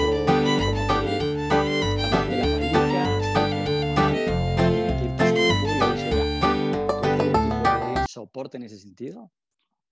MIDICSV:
0, 0, Header, 1, 6, 480
1, 0, Start_track
1, 0, Tempo, 307220
1, 917, Time_signature, 4, 2, 24, 8
1, 12593, End_track
2, 0, Start_track
2, 0, Title_t, "Fiddle"
2, 0, Program_c, 0, 110
2, 0, Note_on_c, 0, 83, 100
2, 189, Note_off_c, 0, 83, 0
2, 208, Note_on_c, 0, 74, 61
2, 437, Note_on_c, 0, 79, 98
2, 461, Note_off_c, 0, 74, 0
2, 678, Note_off_c, 0, 79, 0
2, 687, Note_on_c, 0, 83, 115
2, 902, Note_off_c, 0, 83, 0
2, 914, Note_on_c, 0, 83, 99
2, 1148, Note_off_c, 0, 83, 0
2, 1158, Note_on_c, 0, 81, 100
2, 1394, Note_on_c, 0, 79, 92
2, 1418, Note_off_c, 0, 81, 0
2, 1634, Note_off_c, 0, 79, 0
2, 1644, Note_on_c, 0, 77, 103
2, 1877, Note_on_c, 0, 79, 91
2, 1901, Note_off_c, 0, 77, 0
2, 2117, Note_off_c, 0, 79, 0
2, 2126, Note_on_c, 0, 81, 97
2, 2350, Note_on_c, 0, 83, 98
2, 2373, Note_off_c, 0, 81, 0
2, 2608, Note_on_c, 0, 84, 119
2, 2631, Note_off_c, 0, 83, 0
2, 2837, Note_on_c, 0, 83, 109
2, 2861, Note_off_c, 0, 84, 0
2, 3076, Note_off_c, 0, 83, 0
2, 3085, Note_on_c, 0, 79, 105
2, 3319, Note_on_c, 0, 76, 89
2, 3343, Note_off_c, 0, 79, 0
2, 3568, Note_off_c, 0, 76, 0
2, 3577, Note_on_c, 0, 77, 100
2, 3803, Note_on_c, 0, 79, 104
2, 3827, Note_off_c, 0, 77, 0
2, 4043, Note_off_c, 0, 79, 0
2, 4053, Note_on_c, 0, 77, 106
2, 4280, Note_on_c, 0, 81, 106
2, 4304, Note_off_c, 0, 77, 0
2, 4535, Note_on_c, 0, 82, 109
2, 4559, Note_off_c, 0, 81, 0
2, 4768, Note_on_c, 0, 83, 107
2, 4791, Note_off_c, 0, 82, 0
2, 5004, Note_off_c, 0, 83, 0
2, 5014, Note_on_c, 0, 81, 110
2, 5242, Note_on_c, 0, 79, 100
2, 5266, Note_off_c, 0, 81, 0
2, 5493, Note_on_c, 0, 77, 104
2, 5516, Note_off_c, 0, 79, 0
2, 5716, Note_on_c, 0, 79, 103
2, 5740, Note_off_c, 0, 77, 0
2, 5973, Note_on_c, 0, 77, 97
2, 5996, Note_off_c, 0, 79, 0
2, 6201, Note_on_c, 0, 76, 94
2, 6224, Note_off_c, 0, 77, 0
2, 6433, Note_off_c, 0, 76, 0
2, 6443, Note_on_c, 0, 75, 102
2, 6673, Note_on_c, 0, 77, 97
2, 6696, Note_off_c, 0, 75, 0
2, 8113, Note_off_c, 0, 77, 0
2, 8365, Note_on_c, 0, 84, 120
2, 8592, Note_on_c, 0, 83, 110
2, 8616, Note_off_c, 0, 84, 0
2, 8838, Note_off_c, 0, 83, 0
2, 8847, Note_on_c, 0, 81, 110
2, 9086, Note_on_c, 0, 79, 94
2, 9110, Note_off_c, 0, 81, 0
2, 9317, Note_off_c, 0, 79, 0
2, 9326, Note_on_c, 0, 77, 107
2, 9554, Note_on_c, 0, 79, 98
2, 9577, Note_off_c, 0, 77, 0
2, 10398, Note_off_c, 0, 79, 0
2, 12593, End_track
3, 0, Start_track
3, 0, Title_t, "Mandolin"
3, 0, Program_c, 1, 25
3, 426, Note_on_c, 1, 59, 89
3, 428, Note_on_c, 1, 67, 91
3, 434, Note_on_c, 1, 74, 99
3, 440, Note_on_c, 1, 79, 105
3, 577, Note_off_c, 1, 59, 0
3, 578, Note_off_c, 1, 67, 0
3, 581, Note_off_c, 1, 74, 0
3, 584, Note_off_c, 1, 79, 0
3, 1385, Note_on_c, 1, 59, 88
3, 1391, Note_on_c, 1, 67, 103
3, 1396, Note_on_c, 1, 74, 105
3, 1398, Note_on_c, 1, 79, 101
3, 1536, Note_off_c, 1, 59, 0
3, 1539, Note_off_c, 1, 67, 0
3, 1542, Note_off_c, 1, 74, 0
3, 1543, Note_off_c, 1, 79, 0
3, 2344, Note_on_c, 1, 59, 99
3, 2352, Note_on_c, 1, 67, 89
3, 2355, Note_on_c, 1, 74, 105
3, 2359, Note_on_c, 1, 79, 96
3, 2496, Note_off_c, 1, 59, 0
3, 2500, Note_off_c, 1, 67, 0
3, 2501, Note_off_c, 1, 74, 0
3, 2504, Note_off_c, 1, 79, 0
3, 3305, Note_on_c, 1, 59, 87
3, 3309, Note_on_c, 1, 67, 81
3, 3316, Note_on_c, 1, 74, 88
3, 3319, Note_on_c, 1, 79, 95
3, 3456, Note_off_c, 1, 59, 0
3, 3458, Note_off_c, 1, 67, 0
3, 3462, Note_off_c, 1, 74, 0
3, 3463, Note_off_c, 1, 79, 0
3, 4268, Note_on_c, 1, 59, 83
3, 4276, Note_on_c, 1, 67, 88
3, 4279, Note_on_c, 1, 74, 103
3, 4283, Note_on_c, 1, 79, 105
3, 4418, Note_off_c, 1, 59, 0
3, 4422, Note_off_c, 1, 67, 0
3, 4423, Note_off_c, 1, 74, 0
3, 4425, Note_off_c, 1, 79, 0
3, 5229, Note_on_c, 1, 59, 91
3, 5234, Note_on_c, 1, 67, 92
3, 5238, Note_on_c, 1, 74, 104
3, 5244, Note_on_c, 1, 79, 99
3, 5378, Note_off_c, 1, 59, 0
3, 5380, Note_off_c, 1, 67, 0
3, 5382, Note_off_c, 1, 74, 0
3, 5385, Note_off_c, 1, 79, 0
3, 6189, Note_on_c, 1, 59, 90
3, 6195, Note_on_c, 1, 67, 98
3, 6200, Note_on_c, 1, 74, 98
3, 6204, Note_on_c, 1, 79, 95
3, 6338, Note_off_c, 1, 59, 0
3, 6341, Note_off_c, 1, 67, 0
3, 6343, Note_off_c, 1, 74, 0
3, 6345, Note_off_c, 1, 79, 0
3, 7143, Note_on_c, 1, 60, 87
3, 7150, Note_on_c, 1, 65, 101
3, 7156, Note_on_c, 1, 72, 106
3, 7160, Note_on_c, 1, 81, 95
3, 7295, Note_off_c, 1, 60, 0
3, 7297, Note_off_c, 1, 65, 0
3, 7300, Note_off_c, 1, 72, 0
3, 7303, Note_off_c, 1, 81, 0
3, 8110, Note_on_c, 1, 60, 93
3, 8117, Note_on_c, 1, 65, 101
3, 8119, Note_on_c, 1, 72, 100
3, 8124, Note_on_c, 1, 81, 113
3, 8258, Note_off_c, 1, 60, 0
3, 8261, Note_off_c, 1, 65, 0
3, 8262, Note_off_c, 1, 72, 0
3, 8265, Note_off_c, 1, 81, 0
3, 9067, Note_on_c, 1, 59, 90
3, 9071, Note_on_c, 1, 67, 90
3, 9078, Note_on_c, 1, 74, 109
3, 9082, Note_on_c, 1, 79, 100
3, 9215, Note_off_c, 1, 59, 0
3, 9218, Note_off_c, 1, 67, 0
3, 9221, Note_off_c, 1, 74, 0
3, 9223, Note_off_c, 1, 79, 0
3, 10029, Note_on_c, 1, 59, 97
3, 10034, Note_on_c, 1, 67, 108
3, 10036, Note_on_c, 1, 74, 97
3, 10042, Note_on_c, 1, 79, 109
3, 10176, Note_off_c, 1, 59, 0
3, 10179, Note_off_c, 1, 67, 0
3, 10180, Note_off_c, 1, 74, 0
3, 10183, Note_off_c, 1, 79, 0
3, 10990, Note_on_c, 1, 59, 91
3, 10995, Note_on_c, 1, 67, 85
3, 11000, Note_on_c, 1, 74, 96
3, 11003, Note_on_c, 1, 79, 91
3, 11137, Note_off_c, 1, 59, 0
3, 11139, Note_off_c, 1, 67, 0
3, 11142, Note_off_c, 1, 74, 0
3, 11143, Note_off_c, 1, 79, 0
3, 11942, Note_on_c, 1, 59, 106
3, 11949, Note_on_c, 1, 67, 104
3, 11955, Note_on_c, 1, 74, 111
3, 11959, Note_on_c, 1, 79, 100
3, 12093, Note_off_c, 1, 59, 0
3, 12096, Note_off_c, 1, 67, 0
3, 12099, Note_off_c, 1, 74, 0
3, 12101, Note_off_c, 1, 79, 0
3, 12593, End_track
4, 0, Start_track
4, 0, Title_t, "Five-string banjo"
4, 0, Program_c, 2, 105
4, 439, Note_on_c, 2, 55, 59
4, 447, Note_on_c, 2, 59, 62
4, 450, Note_on_c, 2, 62, 65
4, 548, Note_off_c, 2, 55, 0
4, 550, Note_off_c, 2, 59, 0
4, 553, Note_off_c, 2, 62, 0
4, 1401, Note_on_c, 2, 55, 70
4, 1407, Note_on_c, 2, 59, 65
4, 1410, Note_on_c, 2, 62, 77
4, 1509, Note_off_c, 2, 55, 0
4, 1511, Note_off_c, 2, 59, 0
4, 1513, Note_off_c, 2, 62, 0
4, 2365, Note_on_c, 2, 55, 57
4, 2372, Note_on_c, 2, 59, 61
4, 2379, Note_on_c, 2, 62, 55
4, 2471, Note_off_c, 2, 55, 0
4, 2475, Note_off_c, 2, 59, 0
4, 2478, Note_off_c, 2, 62, 0
4, 3323, Note_on_c, 2, 55, 76
4, 3335, Note_on_c, 2, 59, 73
4, 3344, Note_on_c, 2, 62, 65
4, 3433, Note_off_c, 2, 55, 0
4, 3434, Note_off_c, 2, 59, 0
4, 3436, Note_off_c, 2, 62, 0
4, 4291, Note_on_c, 2, 55, 63
4, 4300, Note_on_c, 2, 59, 58
4, 4302, Note_on_c, 2, 62, 63
4, 4395, Note_off_c, 2, 55, 0
4, 4398, Note_off_c, 2, 59, 0
4, 4400, Note_off_c, 2, 62, 0
4, 5249, Note_on_c, 2, 55, 70
4, 5256, Note_on_c, 2, 59, 67
4, 5262, Note_on_c, 2, 62, 71
4, 5353, Note_off_c, 2, 55, 0
4, 5355, Note_off_c, 2, 59, 0
4, 5359, Note_off_c, 2, 62, 0
4, 6208, Note_on_c, 2, 55, 64
4, 6214, Note_on_c, 2, 59, 58
4, 6217, Note_on_c, 2, 62, 56
4, 6312, Note_off_c, 2, 55, 0
4, 6314, Note_off_c, 2, 59, 0
4, 6316, Note_off_c, 2, 62, 0
4, 7169, Note_on_c, 2, 57, 70
4, 7179, Note_on_c, 2, 60, 68
4, 7181, Note_on_c, 2, 65, 72
4, 7273, Note_off_c, 2, 57, 0
4, 7275, Note_off_c, 2, 60, 0
4, 7278, Note_off_c, 2, 65, 0
4, 8131, Note_on_c, 2, 57, 67
4, 8141, Note_on_c, 2, 65, 67
4, 8142, Note_on_c, 2, 60, 67
4, 8234, Note_off_c, 2, 57, 0
4, 8235, Note_off_c, 2, 60, 0
4, 8237, Note_off_c, 2, 65, 0
4, 9090, Note_on_c, 2, 55, 74
4, 9094, Note_on_c, 2, 59, 68
4, 9105, Note_on_c, 2, 62, 73
4, 9192, Note_off_c, 2, 55, 0
4, 9195, Note_off_c, 2, 59, 0
4, 9196, Note_off_c, 2, 62, 0
4, 10047, Note_on_c, 2, 55, 63
4, 10058, Note_on_c, 2, 59, 69
4, 10059, Note_on_c, 2, 62, 60
4, 10151, Note_off_c, 2, 55, 0
4, 10154, Note_off_c, 2, 59, 0
4, 10156, Note_off_c, 2, 62, 0
4, 10519, Note_on_c, 2, 50, 71
4, 10767, Note_on_c, 2, 74, 109
4, 10984, Note_off_c, 2, 74, 0
4, 10990, Note_on_c, 2, 71, 98
4, 11196, Note_off_c, 2, 50, 0
4, 11228, Note_off_c, 2, 71, 0
4, 11247, Note_on_c, 2, 71, 101
4, 11467, Note_off_c, 2, 71, 0
4, 11473, Note_on_c, 2, 69, 115
4, 11732, Note_on_c, 2, 59, 64
4, 11948, Note_on_c, 2, 67, 89
4, 11968, Note_off_c, 2, 69, 0
4, 12215, Note_on_c, 2, 62, 58
4, 12392, Note_off_c, 2, 59, 0
4, 12418, Note_off_c, 2, 67, 0
4, 12437, Note_on_c, 2, 67, 95
4, 12440, Note_off_c, 2, 62, 0
4, 12593, Note_off_c, 2, 67, 0
4, 12593, End_track
5, 0, Start_track
5, 0, Title_t, "Steel-string acoustic guitar"
5, 0, Program_c, 3, 25
5, 0, Note_on_c, 3, 50, 83
5, 406, Note_off_c, 3, 50, 0
5, 425, Note_on_c, 3, 50, 109
5, 439, Note_on_c, 3, 55, 102
5, 450, Note_on_c, 3, 59, 111
5, 461, Note_on_c, 3, 67, 104
5, 888, Note_off_c, 3, 50, 0
5, 895, Note_off_c, 3, 55, 0
5, 901, Note_off_c, 3, 59, 0
5, 907, Note_off_c, 3, 67, 0
5, 916, Note_on_c, 3, 43, 93
5, 1385, Note_on_c, 3, 50, 85
5, 1399, Note_on_c, 3, 55, 94
5, 1407, Note_on_c, 3, 59, 96
5, 1419, Note_on_c, 3, 67, 99
5, 1615, Note_off_c, 3, 67, 0
5, 1631, Note_off_c, 3, 50, 0
5, 1634, Note_on_c, 3, 67, 58
5, 1638, Note_off_c, 3, 55, 0
5, 1642, Note_off_c, 3, 59, 0
5, 1669, Note_on_c, 3, 59, 46
5, 1831, Note_off_c, 3, 43, 0
5, 1862, Note_off_c, 3, 67, 0
5, 1878, Note_on_c, 3, 50, 94
5, 1880, Note_off_c, 3, 59, 0
5, 2326, Note_off_c, 3, 50, 0
5, 2345, Note_on_c, 3, 50, 98
5, 2357, Note_on_c, 3, 55, 105
5, 2373, Note_on_c, 3, 59, 110
5, 2382, Note_on_c, 3, 67, 113
5, 2808, Note_off_c, 3, 50, 0
5, 2814, Note_off_c, 3, 55, 0
5, 2822, Note_off_c, 3, 59, 0
5, 2827, Note_off_c, 3, 67, 0
5, 2838, Note_on_c, 3, 43, 95
5, 3308, Note_on_c, 3, 50, 89
5, 3326, Note_on_c, 3, 55, 83
5, 3334, Note_on_c, 3, 59, 105
5, 3345, Note_on_c, 3, 67, 94
5, 3538, Note_off_c, 3, 67, 0
5, 3552, Note_off_c, 3, 50, 0
5, 3557, Note_on_c, 3, 67, 60
5, 3561, Note_off_c, 3, 55, 0
5, 3565, Note_off_c, 3, 59, 0
5, 3591, Note_on_c, 3, 59, 48
5, 3752, Note_off_c, 3, 43, 0
5, 3783, Note_off_c, 3, 67, 0
5, 3797, Note_on_c, 3, 50, 92
5, 3800, Note_off_c, 3, 59, 0
5, 4253, Note_off_c, 3, 50, 0
5, 4271, Note_on_c, 3, 50, 101
5, 4283, Note_on_c, 3, 55, 98
5, 4291, Note_on_c, 3, 59, 105
5, 4306, Note_on_c, 3, 67, 108
5, 4731, Note_off_c, 3, 50, 0
5, 4737, Note_off_c, 3, 55, 0
5, 4741, Note_off_c, 3, 59, 0
5, 4748, Note_off_c, 3, 67, 0
5, 4757, Note_on_c, 3, 43, 84
5, 5229, Note_on_c, 3, 50, 82
5, 5243, Note_on_c, 3, 55, 85
5, 5256, Note_on_c, 3, 59, 90
5, 5264, Note_on_c, 3, 67, 88
5, 5670, Note_off_c, 3, 43, 0
5, 5689, Note_off_c, 3, 50, 0
5, 5696, Note_off_c, 3, 55, 0
5, 5703, Note_off_c, 3, 59, 0
5, 5707, Note_off_c, 3, 67, 0
5, 5721, Note_on_c, 3, 50, 90
5, 6172, Note_off_c, 3, 50, 0
5, 6191, Note_on_c, 3, 50, 112
5, 6203, Note_on_c, 3, 55, 105
5, 6212, Note_on_c, 3, 59, 104
5, 6227, Note_on_c, 3, 67, 123
5, 6421, Note_off_c, 3, 67, 0
5, 6433, Note_off_c, 3, 50, 0
5, 6439, Note_off_c, 3, 55, 0
5, 6439, Note_on_c, 3, 67, 57
5, 6443, Note_off_c, 3, 59, 0
5, 6474, Note_on_c, 3, 59, 46
5, 6664, Note_off_c, 3, 67, 0
5, 6681, Note_off_c, 3, 59, 0
5, 6681, Note_on_c, 3, 41, 90
5, 7143, Note_on_c, 3, 53, 92
5, 7157, Note_on_c, 3, 57, 94
5, 7167, Note_on_c, 3, 60, 99
5, 7176, Note_on_c, 3, 65, 106
5, 7592, Note_off_c, 3, 41, 0
5, 7606, Note_off_c, 3, 53, 0
5, 7613, Note_off_c, 3, 57, 0
5, 7618, Note_off_c, 3, 60, 0
5, 7622, Note_off_c, 3, 65, 0
5, 7635, Note_on_c, 3, 48, 92
5, 8107, Note_on_c, 3, 53, 104
5, 8118, Note_on_c, 3, 57, 102
5, 8129, Note_on_c, 3, 60, 106
5, 8141, Note_on_c, 3, 65, 101
5, 8548, Note_off_c, 3, 48, 0
5, 8567, Note_off_c, 3, 53, 0
5, 8573, Note_off_c, 3, 57, 0
5, 8579, Note_off_c, 3, 60, 0
5, 8584, Note_off_c, 3, 65, 0
5, 8590, Note_on_c, 3, 43, 84
5, 9068, Note_on_c, 3, 50, 75
5, 9078, Note_on_c, 3, 55, 88
5, 9088, Note_on_c, 3, 59, 87
5, 9101, Note_on_c, 3, 67, 100
5, 9506, Note_off_c, 3, 43, 0
5, 9528, Note_off_c, 3, 50, 0
5, 9533, Note_off_c, 3, 55, 0
5, 9538, Note_off_c, 3, 59, 0
5, 9544, Note_off_c, 3, 67, 0
5, 9553, Note_on_c, 3, 50, 92
5, 10000, Note_off_c, 3, 50, 0
5, 10018, Note_on_c, 3, 50, 94
5, 10031, Note_on_c, 3, 55, 97
5, 10042, Note_on_c, 3, 59, 119
5, 10053, Note_on_c, 3, 67, 104
5, 10483, Note_off_c, 3, 50, 0
5, 10489, Note_off_c, 3, 55, 0
5, 10495, Note_off_c, 3, 59, 0
5, 10500, Note_off_c, 3, 67, 0
5, 10515, Note_on_c, 3, 43, 90
5, 10980, Note_on_c, 3, 50, 92
5, 10991, Note_on_c, 3, 55, 97
5, 11003, Note_on_c, 3, 59, 87
5, 11015, Note_on_c, 3, 67, 93
5, 11428, Note_off_c, 3, 43, 0
5, 11444, Note_off_c, 3, 50, 0
5, 11449, Note_off_c, 3, 55, 0
5, 11455, Note_off_c, 3, 59, 0
5, 11461, Note_off_c, 3, 67, 0
5, 11474, Note_on_c, 3, 45, 97
5, 11931, Note_off_c, 3, 45, 0
5, 11949, Note_on_c, 3, 47, 99
5, 12408, Note_off_c, 3, 47, 0
5, 12436, Note_on_c, 3, 48, 91
5, 12593, Note_off_c, 3, 48, 0
5, 12593, End_track
6, 0, Start_track
6, 0, Title_t, "Upright bass"
6, 0, Program_c, 4, 32
6, 0, Note_on_c, 4, 38, 83
6, 630, Note_off_c, 4, 38, 0
6, 905, Note_on_c, 4, 31, 86
6, 1585, Note_off_c, 4, 31, 0
6, 1866, Note_on_c, 4, 38, 89
6, 2545, Note_off_c, 4, 38, 0
6, 2836, Note_on_c, 4, 31, 82
6, 3511, Note_off_c, 4, 31, 0
6, 3793, Note_on_c, 4, 38, 87
6, 4469, Note_off_c, 4, 38, 0
6, 4752, Note_on_c, 4, 31, 85
6, 5428, Note_off_c, 4, 31, 0
6, 5712, Note_on_c, 4, 38, 94
6, 6388, Note_off_c, 4, 38, 0
6, 6666, Note_on_c, 4, 29, 103
6, 7344, Note_off_c, 4, 29, 0
6, 7627, Note_on_c, 4, 36, 82
6, 8304, Note_off_c, 4, 36, 0
6, 8590, Note_on_c, 4, 31, 102
6, 9266, Note_off_c, 4, 31, 0
6, 9546, Note_on_c, 4, 38, 88
6, 10224, Note_off_c, 4, 38, 0
6, 10507, Note_on_c, 4, 31, 93
6, 11184, Note_off_c, 4, 31, 0
6, 11473, Note_on_c, 4, 38, 89
6, 12148, Note_off_c, 4, 38, 0
6, 12424, Note_on_c, 4, 36, 96
6, 12593, Note_off_c, 4, 36, 0
6, 12593, End_track
0, 0, End_of_file